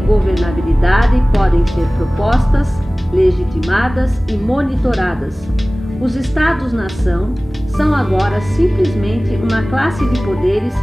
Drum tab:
HH |-x-x-x-x|-x-x-x-x|-x-x-x-x|-x-x-x-x|
SD |----o---|--------|--------|--------|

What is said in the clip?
governabilidade podem ser propostas, legitimadas e monitoradas. Os Estados-nação são agora simplesmente uma classe de poderes